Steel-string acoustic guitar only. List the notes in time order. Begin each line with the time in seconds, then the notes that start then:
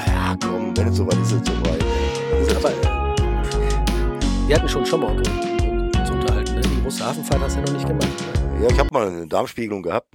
Already playing: A#3 C#4 F4
0.41 F#3 A#3 C#4 F4
1.10 F#3 A#3 C#4
1.79 C#3 G#3 B3 F4
2.48 C#3 G#3 B3 F4
3.18 C#3 G#3 B3 F4
3.87 C#3 G#3 B3 F4
4.22 F#3 A#3 C#4
5.93 F#3 A#3 C#4
6.62 F#3 A#3 C#4 F4
7.32 C#3 F3 G#3 C#4 F4 B4
8.00 G#3 C#4 F4 B4
8.69 G#3 C#4 F4 B4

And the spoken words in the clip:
Ja, komm, wenn es soweit ist, ist es soweit. Ja, Dann gut, aber so. äh, wir hatten schon schon mal uns, uns, uns, unterhalten, ne? Die große Hafenfahrt hast du ja noch nicht gemacht, ne? Ja, ich habe mal eine Darmspiegelung gehabt.